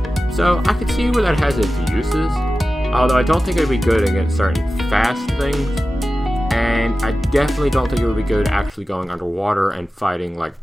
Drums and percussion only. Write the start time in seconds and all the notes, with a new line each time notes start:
0.05 cross-stick
0.16 kick, closed hi-hat
0.65 kick, closed hi-hat
1.14 closed hi-hat
1.38 kick, closed hi-hat
1.51 closed hi-hat
1.63 snare, closed hi-hat
1.87 kick, closed hi-hat
2.11 closed hi-hat
2.60 kick, closed hi-hat
3.09 closed hi-hat
3.33 kick, closed hi-hat
3.40 closed hi-hat
3.46 closed hi-hat
3.52 closed hi-hat
3.58 snare, closed hi-hat
3.82 kick, closed hi-hat
3.90 closed hi-hat
3.95 cross-stick, closed hi-hat
4.07 closed hi-hat
4.55 kick, closed hi-hat
5.04 closed hi-hat
5.29 kick, closed hi-hat
5.41 closed hi-hat
5.53 snare, closed hi-hat
5.77 kick, closed hi-hat
6.02 closed hi-hat
6.51 kick, closed hi-hat
7.00 closed hi-hat
7.24 kick, closed hi-hat
7.36 closed hi-hat
7.48 snare, closed hi-hat
7.73 kick, closed hi-hat
7.85 cross-stick
7.97 kick, closed hi-hat
8.46 kick, closed hi-hat